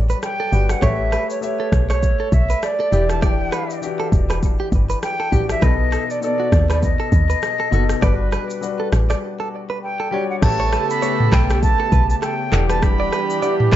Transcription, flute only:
0.23 0.72 G5 loud
0.70 0.84 F#5 medium
0.83 1.30 E5 medium
1.30 1.42 C#5 medium
1.43 1.87 C#5 medium
1.91 2.35 C#5 medium
2.33 2.65 E5 loud
2.63 3.12 D5 loud
3.10 3.23 A5 loud
3.23 3.79 G5 loud
5.03 5.47 G5 loud
5.50 5.64 E5 loud
5.63 6.12 D#5 loud
6.10 6.22 D5 medium
6.23 6.67 D5 loud
6.70 6.82 D5 medium
6.83 8.04 D#5 loud
8.03 8.93 B4 medium
9.83 10.27 G5 medium
10.30 10.36 F#5 medium
10.43 10.87 A5 loud
10.90 11.34 B5 loud
11.33 11.62 G5 loud
11.63 12.07 A5 loud
12.10 12.16 A5 medium
12.22 12.67 G5 loud
12.70 12.84 A5 loud
12.82 13.76 B5 loud

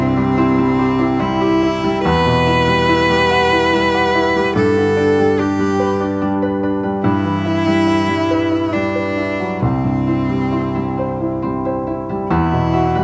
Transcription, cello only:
0.00 1.21 C4 loud
1.20 2.04 E4 loud
2.05 4.52 B4 loud
4.57 5.41 A4 loud
5.40 6.22 G4 loud
7.04 8.74 E4 loud
8.73 9.63 D4 medium
9.62 11.43 C4 medium
12.31 13.03 E4 medium

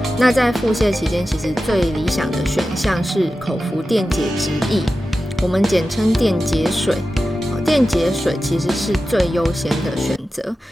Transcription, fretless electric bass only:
0.00 0.16 G#1 medium
0.30 0.49 G#1 medium
0.56 0.74 G#1 loud
0.81 0.99 G#1 loud
1.06 1.25 G#1 medium
1.32 1.50 G#1 loud
1.57 1.76 G#1 loud
1.82 2.01 G#1 medium
2.08 2.26 D2 loud
2.33 2.52 D2 loud
2.59 2.77 D2 loud
2.84 3.03 D2 loud
4.12 4.30 G1 loud
4.37 4.55 G1 loud
4.62 4.81 G1 loud
4.88 5.06 G1 loud
5.13 5.31 G1 loud
5.39 5.57 G1 loud
5.64 5.82 G1 loud
5.89 6.08 G1 loud
6.15 6.33 G1 loud
6.41 6.59 G1 loud
6.66 6.84 G1 loud
6.92 7.10 G1 loud
7.17 7.35 G1 loud
7.43 7.61 G1 loud
7.68 7.86 G1 loud
7.93 8.30 C2 loud
8.44 8.62 C2 loud
8.70 8.88 C2 loud
8.95 9.13 C2 loud
9.20 9.38 C2 loud
9.46 9.64 C2 loud
9.71 9.89 C2 loud
9.97 10.15 C2 loud

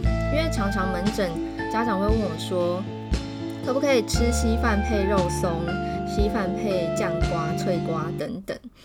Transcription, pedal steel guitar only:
0.05 0.57 E5 medium
0.57 1.61 G5 medium
1.59 3.59 A5 medium
4.16 4.67 F5 medium
4.67 4.92 G5 medium
4.94 5.51 A5 medium
5.51 5.71 G5 medium
5.68 6.73 F5 medium
6.71 7.22 E5 medium
7.22 7.95 F5 medium

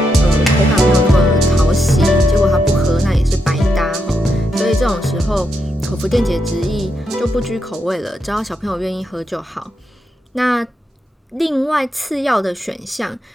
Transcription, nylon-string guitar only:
0.00 0.73 A3 medium
0.00 0.74 D4 medium
0.00 0.75 F#4 medium
0.00 0.76 B4 loud
0.76 1.05 A3 medium
0.76 1.05 D4 medium
0.76 1.06 F#4 medium
0.80 1.07 B4 loud
1.06 1.99 G3 medium
1.06 2.00 E4 medium
1.11 2.01 F#4 medium
1.11 2.03 D5 loud
2.00 3.56 G3 medium
2.00 3.57 E4 medium
2.05 3.59 F#4 medium
2.05 3.60 D5 loud
3.58 4.51 G3 medium
3.58 4.52 E4 medium
3.63 4.53 F#4 medium
3.63 4.55 D5 medium
4.53 6.09 G3 medium
4.53 6.10 E4 medium
4.58 6.11 F#4 medium
4.58 6.12 D5 loud
6.11 7.04 A3 medium
6.11 7.05 C4 medium
6.16 7.06 G4 medium
6.16 7.07 B4 medium
7.06 8.62 A3 medium
7.06 8.63 C4 medium
7.11 8.64 G4 medium
7.11 8.66 B4 loud
8.63 9.56 A3 medium
8.63 9.58 C4 medium
8.69 9.59 G4 medium
8.69 9.60 B4 medium
9.59 10.83 A3 medium
9.59 10.85 C4 medium
9.64 10.86 G4 medium
9.64 10.87 B4 medium
10.87 11.15 A3 medium
10.87 11.16 C4 medium
10.87 11.17 G4 medium
10.87 11.17 B4 medium

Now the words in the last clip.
呃口感没有那么讨喜，结果他不喝，那也是白搭哈。所以这种时候，口服电解质液就不拘口味了，只要小朋友愿意喝就好。那另外次要的选项